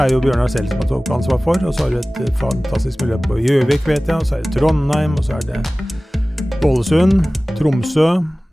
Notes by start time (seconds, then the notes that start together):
Already playing: E4 A4 E5
0.09 G1, closed hi-hat
0.23 A1 B3
0.33 A1, kick
0.47 A3
0.57 closed hi-hat, high tom
0.71 G1 G3, cowbell
0.82 kick
1.06 E2 A3, closed hi-hat, high tom
1.19 high tom
1.30 A3, kick
1.54 A1 G3, closed hi-hat
1.68 E1
1.78 kick, clap
1.92 A3
2.03 A1, closed hi-hat
2.16 A3
2.27 A1, kick
2.40 G3
2.51 closed hi-hat, high tom
2.64 G1, cowbell
2.75 A3, kick
2.99 E2 A3, closed hi-hat, high tom
3.13 high tom
3.24 G3, kick
3.48 closed hi-hat
3.61 A2 A3, cowbell
3.72 kick, clap
3.85 E1 A3, cowbell
3.96 A1, closed hi-hat
4.10 G3
4.20 A1, kick
4.45 A3, closed hi-hat, high tom
4.58 G1, cowbell
4.69 A3, kick
4.93 E2 G3, closed hi-hat, high tom
5.06 high tom
5.17 kick
5.31 A3
5.41 A1, closed hi-hat
5.55 E1 A3
5.66 kick, clap
5.79 G3
5.90 A1, closed hi-hat
6.14 A1 A3, kick
6.38 A3, closed hi-hat, high tom
6.52 G1, cowbell
6.62 G3, kick
6.76 closed hi-hat
6.86 E2, closed hi-hat, high tom
7.00 A3, high tom
7.11 kick
7.24 A3, closed hi-hat
7.35 kick, closed hi-hat
7.48 A2 G3, cowbell
7.73 G3
7.83 C4